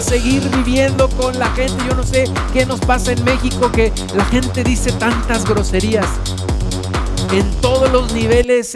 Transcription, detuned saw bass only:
0, 0, Header, 1, 2, 480
1, 0, Start_track
1, 0, Tempo, 458015
1, 78, Time_signature, 4, 2, 24, 8
1, 8845, End_track
2, 0, Start_track
2, 0, Title_t, "Detuned saw bass"
2, 0, Program_c, 0, 39
2, 202, Note_on_c, 0, 42, 88
2, 290, Note_off_c, 0, 42, 0
2, 317, Note_on_c, 0, 42, 104
2, 412, Note_off_c, 0, 42, 0
2, 441, Note_on_c, 0, 42, 88
2, 529, Note_off_c, 0, 42, 0
2, 682, Note_on_c, 0, 42, 81
2, 769, Note_off_c, 0, 42, 0
2, 797, Note_on_c, 0, 42, 103
2, 892, Note_off_c, 0, 42, 0
2, 922, Note_on_c, 0, 42, 94
2, 1010, Note_off_c, 0, 42, 0
2, 1162, Note_on_c, 0, 42, 86
2, 1249, Note_off_c, 0, 42, 0
2, 1277, Note_on_c, 0, 42, 101
2, 1372, Note_off_c, 0, 42, 0
2, 1402, Note_on_c, 0, 42, 91
2, 1489, Note_off_c, 0, 42, 0
2, 1642, Note_on_c, 0, 42, 84
2, 1730, Note_off_c, 0, 42, 0
2, 1757, Note_on_c, 0, 42, 101
2, 1852, Note_off_c, 0, 42, 0
2, 1882, Note_on_c, 0, 30, 95
2, 1969, Note_off_c, 0, 30, 0
2, 2122, Note_on_c, 0, 42, 91
2, 2210, Note_off_c, 0, 42, 0
2, 2237, Note_on_c, 0, 42, 104
2, 2332, Note_off_c, 0, 42, 0
2, 2362, Note_on_c, 0, 42, 94
2, 2450, Note_off_c, 0, 42, 0
2, 2602, Note_on_c, 0, 42, 85
2, 2689, Note_off_c, 0, 42, 0
2, 2717, Note_on_c, 0, 42, 103
2, 2812, Note_off_c, 0, 42, 0
2, 2842, Note_on_c, 0, 42, 94
2, 2929, Note_off_c, 0, 42, 0
2, 3081, Note_on_c, 0, 42, 85
2, 3169, Note_off_c, 0, 42, 0
2, 3197, Note_on_c, 0, 42, 96
2, 3292, Note_off_c, 0, 42, 0
2, 3322, Note_on_c, 0, 42, 95
2, 3409, Note_off_c, 0, 42, 0
2, 3562, Note_on_c, 0, 42, 86
2, 3649, Note_off_c, 0, 42, 0
2, 3677, Note_on_c, 0, 42, 96
2, 3772, Note_off_c, 0, 42, 0
2, 3802, Note_on_c, 0, 30, 94
2, 3889, Note_off_c, 0, 30, 0
2, 4042, Note_on_c, 0, 42, 88
2, 4130, Note_off_c, 0, 42, 0
2, 4156, Note_on_c, 0, 42, 101
2, 4252, Note_off_c, 0, 42, 0
2, 4282, Note_on_c, 0, 42, 90
2, 4369, Note_off_c, 0, 42, 0
2, 4522, Note_on_c, 0, 42, 82
2, 4610, Note_off_c, 0, 42, 0
2, 4637, Note_on_c, 0, 42, 104
2, 4732, Note_off_c, 0, 42, 0
2, 4762, Note_on_c, 0, 42, 93
2, 4850, Note_off_c, 0, 42, 0
2, 5002, Note_on_c, 0, 42, 89
2, 5090, Note_off_c, 0, 42, 0
2, 5117, Note_on_c, 0, 42, 101
2, 5212, Note_off_c, 0, 42, 0
2, 5242, Note_on_c, 0, 42, 96
2, 5330, Note_off_c, 0, 42, 0
2, 5482, Note_on_c, 0, 42, 89
2, 5569, Note_off_c, 0, 42, 0
2, 5597, Note_on_c, 0, 42, 99
2, 5692, Note_off_c, 0, 42, 0
2, 5722, Note_on_c, 0, 30, 95
2, 5809, Note_off_c, 0, 30, 0
2, 5963, Note_on_c, 0, 42, 92
2, 6050, Note_off_c, 0, 42, 0
2, 6077, Note_on_c, 0, 42, 105
2, 6172, Note_off_c, 0, 42, 0
2, 6201, Note_on_c, 0, 42, 93
2, 6289, Note_off_c, 0, 42, 0
2, 6442, Note_on_c, 0, 42, 83
2, 6529, Note_off_c, 0, 42, 0
2, 6557, Note_on_c, 0, 42, 100
2, 6652, Note_off_c, 0, 42, 0
2, 6681, Note_on_c, 0, 42, 96
2, 6769, Note_off_c, 0, 42, 0
2, 6921, Note_on_c, 0, 42, 87
2, 7009, Note_off_c, 0, 42, 0
2, 7037, Note_on_c, 0, 42, 101
2, 7132, Note_off_c, 0, 42, 0
2, 7162, Note_on_c, 0, 42, 94
2, 7249, Note_off_c, 0, 42, 0
2, 7402, Note_on_c, 0, 42, 90
2, 7490, Note_off_c, 0, 42, 0
2, 7517, Note_on_c, 0, 42, 97
2, 7612, Note_off_c, 0, 42, 0
2, 7642, Note_on_c, 0, 42, 90
2, 7729, Note_off_c, 0, 42, 0
2, 7882, Note_on_c, 0, 38, 87
2, 7969, Note_off_c, 0, 38, 0
2, 7998, Note_on_c, 0, 38, 103
2, 8092, Note_off_c, 0, 38, 0
2, 8123, Note_on_c, 0, 38, 93
2, 8210, Note_off_c, 0, 38, 0
2, 8362, Note_on_c, 0, 38, 84
2, 8450, Note_off_c, 0, 38, 0
2, 8477, Note_on_c, 0, 38, 99
2, 8572, Note_off_c, 0, 38, 0
2, 8601, Note_on_c, 0, 38, 92
2, 8689, Note_off_c, 0, 38, 0
2, 8845, End_track
0, 0, End_of_file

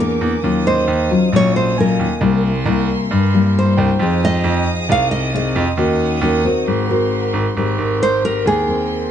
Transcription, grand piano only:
0, 0, Header, 1, 2, 480
1, 0, Start_track
1, 0, Tempo, 445434
1, 470, Time_signature, 4, 2, 24, 8
1, 9813, End_track
2, 0, Start_track
2, 0, Title_t, "Grand piano"
2, 0, Program_c, 0, 0
2, 0, Note_on_c, 0, 40, 83
2, 187, Note_off_c, 0, 40, 0
2, 228, Note_on_c, 0, 40, 97
2, 341, Note_off_c, 0, 40, 0
2, 471, Note_on_c, 0, 39, 90
2, 916, Note_off_c, 0, 39, 0
2, 943, Note_on_c, 0, 39, 98
2, 1169, Note_off_c, 0, 39, 0
2, 1428, Note_on_c, 0, 34, 87
2, 2148, Note_off_c, 0, 34, 0
2, 2149, Note_on_c, 0, 39, 93
2, 2261, Note_off_c, 0, 39, 0
2, 2381, Note_on_c, 0, 36, 93
2, 2831, Note_off_c, 0, 36, 0
2, 2863, Note_on_c, 0, 36, 105
2, 3088, Note_off_c, 0, 36, 0
2, 3351, Note_on_c, 0, 43, 86
2, 4069, Note_off_c, 0, 43, 0
2, 4073, Note_on_c, 0, 36, 99
2, 4182, Note_off_c, 0, 36, 0
2, 4304, Note_on_c, 0, 41, 98
2, 4752, Note_off_c, 0, 41, 0
2, 4786, Note_on_c, 0, 41, 106
2, 5010, Note_off_c, 0, 41, 0
2, 5271, Note_on_c, 0, 36, 91
2, 5989, Note_off_c, 0, 36, 0
2, 5989, Note_on_c, 0, 41, 102
2, 6100, Note_off_c, 0, 41, 0
2, 6221, Note_on_c, 0, 39, 103
2, 6671, Note_off_c, 0, 39, 0
2, 6695, Note_on_c, 0, 39, 117
2, 6924, Note_off_c, 0, 39, 0
2, 7192, Note_on_c, 0, 32, 84
2, 7868, Note_off_c, 0, 32, 0
2, 7903, Note_on_c, 0, 32, 100
2, 8018, Note_off_c, 0, 32, 0
2, 8154, Note_on_c, 0, 32, 94
2, 8371, Note_off_c, 0, 32, 0
2, 8387, Note_on_c, 0, 32, 94
2, 9067, Note_off_c, 0, 32, 0
2, 9111, Note_on_c, 0, 39, 75
2, 9790, Note_off_c, 0, 39, 0
2, 9813, End_track
0, 0, End_of_file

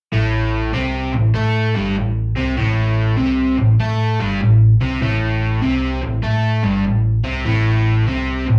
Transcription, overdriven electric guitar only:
0, 0, Header, 1, 2, 480
1, 0, Start_track
1, 0, Tempo, 610998
1, 107, Time_signature, 4, 2, 24, 8
1, 6748, End_track
2, 0, Start_track
2, 0, Title_t, "Overdriven electric guitar"
2, 0, Program_c, 0, 29
2, 96, Note_on_c, 0, 45, 76
2, 102, Note_on_c, 0, 57, 88
2, 570, Note_off_c, 0, 45, 0
2, 574, Note_on_c, 0, 48, 83
2, 575, Note_off_c, 0, 57, 0
2, 578, Note_on_c, 0, 60, 90
2, 887, Note_off_c, 0, 48, 0
2, 889, Note_off_c, 0, 60, 0
2, 896, Note_on_c, 0, 45, 67
2, 1028, Note_off_c, 0, 45, 0
2, 1054, Note_on_c, 0, 57, 86
2, 1064, Note_on_c, 0, 69, 97
2, 1366, Note_off_c, 0, 57, 0
2, 1372, Note_off_c, 0, 69, 0
2, 1377, Note_on_c, 0, 43, 75
2, 1381, Note_on_c, 0, 55, 93
2, 1535, Note_off_c, 0, 43, 0
2, 1538, Note_off_c, 0, 55, 0
2, 1542, Note_on_c, 0, 45, 62
2, 1796, Note_off_c, 0, 45, 0
2, 1853, Note_on_c, 0, 48, 74
2, 1860, Note_on_c, 0, 60, 91
2, 2013, Note_off_c, 0, 48, 0
2, 2016, Note_on_c, 0, 45, 82
2, 2017, Note_off_c, 0, 60, 0
2, 2020, Note_on_c, 0, 57, 94
2, 2488, Note_off_c, 0, 45, 0
2, 2492, Note_on_c, 0, 48, 74
2, 2495, Note_off_c, 0, 57, 0
2, 2500, Note_on_c, 0, 60, 86
2, 2804, Note_off_c, 0, 48, 0
2, 2809, Note_off_c, 0, 60, 0
2, 2814, Note_on_c, 0, 45, 68
2, 2946, Note_off_c, 0, 45, 0
2, 2984, Note_on_c, 0, 57, 89
2, 2986, Note_on_c, 0, 69, 99
2, 3291, Note_off_c, 0, 57, 0
2, 3292, Note_off_c, 0, 69, 0
2, 3294, Note_on_c, 0, 43, 75
2, 3300, Note_on_c, 0, 55, 85
2, 3453, Note_off_c, 0, 43, 0
2, 3456, Note_off_c, 0, 55, 0
2, 3465, Note_on_c, 0, 45, 67
2, 3717, Note_off_c, 0, 45, 0
2, 3777, Note_on_c, 0, 48, 94
2, 3782, Note_on_c, 0, 60, 93
2, 3934, Note_off_c, 0, 48, 0
2, 3937, Note_on_c, 0, 45, 79
2, 3938, Note_off_c, 0, 60, 0
2, 3945, Note_on_c, 0, 57, 86
2, 4412, Note_off_c, 0, 45, 0
2, 4415, Note_on_c, 0, 48, 84
2, 4418, Note_off_c, 0, 57, 0
2, 4424, Note_on_c, 0, 60, 90
2, 4727, Note_off_c, 0, 48, 0
2, 4732, Note_off_c, 0, 60, 0
2, 4736, Note_on_c, 0, 45, 70
2, 4868, Note_off_c, 0, 45, 0
2, 4892, Note_on_c, 0, 57, 82
2, 4901, Note_on_c, 0, 69, 92
2, 5206, Note_off_c, 0, 57, 0
2, 5210, Note_off_c, 0, 69, 0
2, 5212, Note_on_c, 0, 43, 83
2, 5215, Note_on_c, 0, 55, 89
2, 5373, Note_off_c, 0, 43, 0
2, 5375, Note_off_c, 0, 55, 0
2, 5378, Note_on_c, 0, 45, 64
2, 5636, Note_off_c, 0, 45, 0
2, 5686, Note_on_c, 0, 48, 84
2, 5689, Note_on_c, 0, 60, 98
2, 5850, Note_off_c, 0, 48, 0
2, 5853, Note_off_c, 0, 60, 0
2, 5853, Note_on_c, 0, 45, 85
2, 5857, Note_on_c, 0, 57, 93
2, 6335, Note_off_c, 0, 45, 0
2, 6337, Note_off_c, 0, 57, 0
2, 6338, Note_on_c, 0, 48, 78
2, 6347, Note_on_c, 0, 60, 83
2, 6651, Note_off_c, 0, 48, 0
2, 6655, Note_on_c, 0, 45, 67
2, 6656, Note_off_c, 0, 60, 0
2, 6748, Note_off_c, 0, 45, 0
2, 6748, End_track
0, 0, End_of_file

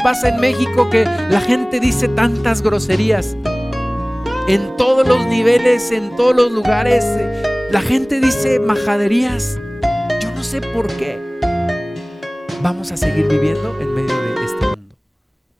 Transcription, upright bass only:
0, 0, Header, 1, 2, 480
1, 0, Start_track
1, 0, Key_signature, -5, "minor"
1, 0, Tempo, 531915
1, 222, Time_signature, 3, 2, 24, 8
1, 13304, End_track
2, 0, Start_track
2, 0, Title_t, "Upright bass"
2, 0, Program_c, 0, 32
2, 222, Note_on_c, 0, 42, 90
2, 1148, Note_off_c, 0, 42, 0
2, 1667, Note_on_c, 0, 37, 89
2, 2351, Note_off_c, 0, 37, 0
2, 2387, Note_on_c, 0, 30, 85
2, 2603, Note_off_c, 0, 30, 0
2, 2625, Note_on_c, 0, 32, 80
2, 2842, Note_off_c, 0, 32, 0
2, 2866, Note_on_c, 0, 34, 80
2, 3083, Note_off_c, 0, 34, 0
2, 3114, Note_on_c, 0, 34, 85
2, 4035, Note_off_c, 0, 34, 0
2, 4553, Note_on_c, 0, 41, 88
2, 4779, Note_off_c, 0, 41, 0
2, 5999, Note_on_c, 0, 32, 89
2, 6919, Note_off_c, 0, 32, 0
2, 7422, Note_on_c, 0, 39, 98
2, 7654, Note_off_c, 0, 39, 0
2, 8385, Note_on_c, 0, 32, 70
2, 8603, Note_off_c, 0, 32, 0
2, 8629, Note_on_c, 0, 34, 79
2, 8846, Note_off_c, 0, 34, 0
2, 8866, Note_on_c, 0, 34, 84
2, 9791, Note_off_c, 0, 34, 0
2, 10307, Note_on_c, 0, 41, 104
2, 10535, Note_off_c, 0, 41, 0
2, 11747, Note_on_c, 0, 32, 85
2, 12670, Note_off_c, 0, 32, 0
2, 13186, Note_on_c, 0, 39, 104
2, 13304, Note_off_c, 0, 39, 0
2, 13304, End_track
0, 0, End_of_file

